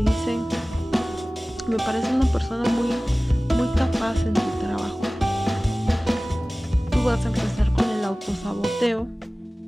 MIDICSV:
0, 0, Header, 1, 4, 480
1, 0, Start_track
1, 0, Key_signature, 1, "minor"
1, 0, Tempo, 857143
1, 38, Time_signature, 4, 2, 24, 8
1, 4965, End_track
2, 0, Start_track
2, 0, Title_t, "Nylon-string guitar"
2, 0, Program_c, 0, 24
2, 35, Note_on_c, 0, 64, 101
2, 495, Note_off_c, 0, 64, 0
2, 519, Note_on_c, 0, 66, 70
2, 976, Note_off_c, 0, 66, 0
2, 999, Note_on_c, 0, 67, 75
2, 1457, Note_off_c, 0, 67, 0
2, 1479, Note_on_c, 0, 71, 67
2, 1707, Note_off_c, 0, 71, 0
2, 1960, Note_on_c, 0, 64, 94
2, 2417, Note_off_c, 0, 64, 0
2, 2437, Note_on_c, 0, 66, 71
2, 2896, Note_off_c, 0, 66, 0
2, 2917, Note_on_c, 0, 67, 78
2, 3376, Note_off_c, 0, 67, 0
2, 3396, Note_on_c, 0, 71, 69
2, 3626, Note_off_c, 0, 71, 0
2, 3875, Note_on_c, 0, 62, 97
2, 4335, Note_off_c, 0, 62, 0
2, 4356, Note_on_c, 0, 66, 70
2, 4815, Note_off_c, 0, 66, 0
2, 4837, Note_on_c, 0, 71, 82
2, 4965, Note_off_c, 0, 71, 0
2, 4965, End_track
3, 0, Start_track
3, 0, Title_t, "Upright bass"
3, 0, Program_c, 1, 32
3, 38, Note_on_c, 1, 40, 87
3, 383, Note_off_c, 1, 40, 0
3, 408, Note_on_c, 1, 40, 82
3, 505, Note_off_c, 1, 40, 0
3, 1238, Note_on_c, 1, 38, 73
3, 1353, Note_off_c, 1, 38, 0
3, 1716, Note_on_c, 1, 35, 84
3, 2062, Note_off_c, 1, 35, 0
3, 2089, Note_on_c, 1, 40, 80
3, 2185, Note_off_c, 1, 40, 0
3, 2328, Note_on_c, 1, 40, 86
3, 2425, Note_off_c, 1, 40, 0
3, 2917, Note_on_c, 1, 43, 79
3, 3131, Note_off_c, 1, 43, 0
3, 3157, Note_on_c, 1, 45, 87
3, 3272, Note_off_c, 1, 45, 0
3, 3287, Note_on_c, 1, 40, 98
3, 3497, Note_off_c, 1, 40, 0
3, 3527, Note_on_c, 1, 40, 97
3, 3856, Note_off_c, 1, 40, 0
3, 3879, Note_on_c, 1, 35, 91
3, 4224, Note_off_c, 1, 35, 0
3, 4247, Note_on_c, 1, 35, 81
3, 4344, Note_off_c, 1, 35, 0
3, 4965, End_track
4, 0, Start_track
4, 0, Title_t, "Drums"
4, 38, Note_on_c, 9, 36, 103
4, 41, Note_on_c, 9, 46, 83
4, 94, Note_off_c, 9, 36, 0
4, 97, Note_off_c, 9, 46, 0
4, 280, Note_on_c, 9, 46, 57
4, 291, Note_on_c, 9, 38, 41
4, 336, Note_off_c, 9, 46, 0
4, 347, Note_off_c, 9, 38, 0
4, 523, Note_on_c, 9, 46, 88
4, 526, Note_on_c, 9, 38, 104
4, 579, Note_off_c, 9, 46, 0
4, 582, Note_off_c, 9, 38, 0
4, 658, Note_on_c, 9, 42, 43
4, 714, Note_off_c, 9, 42, 0
4, 761, Note_on_c, 9, 46, 62
4, 817, Note_off_c, 9, 46, 0
4, 1001, Note_on_c, 9, 46, 80
4, 1057, Note_off_c, 9, 46, 0
4, 1136, Note_on_c, 9, 38, 40
4, 1192, Note_off_c, 9, 38, 0
4, 1241, Note_on_c, 9, 46, 54
4, 1297, Note_off_c, 9, 46, 0
4, 1485, Note_on_c, 9, 46, 92
4, 1492, Note_on_c, 9, 38, 104
4, 1541, Note_off_c, 9, 46, 0
4, 1548, Note_off_c, 9, 38, 0
4, 1621, Note_on_c, 9, 38, 41
4, 1677, Note_off_c, 9, 38, 0
4, 1722, Note_on_c, 9, 46, 63
4, 1778, Note_off_c, 9, 46, 0
4, 1850, Note_on_c, 9, 36, 92
4, 1906, Note_off_c, 9, 36, 0
4, 1959, Note_on_c, 9, 46, 77
4, 1965, Note_on_c, 9, 36, 101
4, 2015, Note_off_c, 9, 46, 0
4, 2021, Note_off_c, 9, 36, 0
4, 2103, Note_on_c, 9, 38, 40
4, 2159, Note_off_c, 9, 38, 0
4, 2198, Note_on_c, 9, 46, 59
4, 2206, Note_on_c, 9, 38, 52
4, 2254, Note_off_c, 9, 46, 0
4, 2262, Note_off_c, 9, 38, 0
4, 2329, Note_on_c, 9, 42, 41
4, 2385, Note_off_c, 9, 42, 0
4, 2438, Note_on_c, 9, 46, 90
4, 2448, Note_on_c, 9, 38, 118
4, 2494, Note_off_c, 9, 46, 0
4, 2504, Note_off_c, 9, 38, 0
4, 2677, Note_on_c, 9, 46, 58
4, 2733, Note_off_c, 9, 46, 0
4, 2814, Note_on_c, 9, 38, 45
4, 2870, Note_off_c, 9, 38, 0
4, 2917, Note_on_c, 9, 46, 73
4, 2973, Note_off_c, 9, 46, 0
4, 3061, Note_on_c, 9, 38, 50
4, 3117, Note_off_c, 9, 38, 0
4, 3157, Note_on_c, 9, 46, 57
4, 3213, Note_off_c, 9, 46, 0
4, 3294, Note_on_c, 9, 38, 48
4, 3350, Note_off_c, 9, 38, 0
4, 3399, Note_on_c, 9, 46, 88
4, 3408, Note_on_c, 9, 38, 114
4, 3455, Note_off_c, 9, 46, 0
4, 3464, Note_off_c, 9, 38, 0
4, 3530, Note_on_c, 9, 42, 38
4, 3586, Note_off_c, 9, 42, 0
4, 3638, Note_on_c, 9, 46, 62
4, 3694, Note_off_c, 9, 46, 0
4, 3769, Note_on_c, 9, 36, 94
4, 3825, Note_off_c, 9, 36, 0
4, 3877, Note_on_c, 9, 46, 84
4, 3881, Note_on_c, 9, 36, 103
4, 3933, Note_off_c, 9, 46, 0
4, 3937, Note_off_c, 9, 36, 0
4, 4119, Note_on_c, 9, 46, 67
4, 4126, Note_on_c, 9, 38, 42
4, 4175, Note_off_c, 9, 46, 0
4, 4182, Note_off_c, 9, 38, 0
4, 4358, Note_on_c, 9, 46, 87
4, 4368, Note_on_c, 9, 38, 108
4, 4414, Note_off_c, 9, 46, 0
4, 4424, Note_off_c, 9, 38, 0
4, 4493, Note_on_c, 9, 42, 43
4, 4549, Note_off_c, 9, 42, 0
4, 4598, Note_on_c, 9, 46, 64
4, 4654, Note_off_c, 9, 46, 0
4, 4839, Note_on_c, 9, 46, 75
4, 4895, Note_off_c, 9, 46, 0
4, 4965, End_track
0, 0, End_of_file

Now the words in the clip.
dice, me parece una persona muy, muy capaz en tu trabajo, tú vas a empezar con el autosaboteo,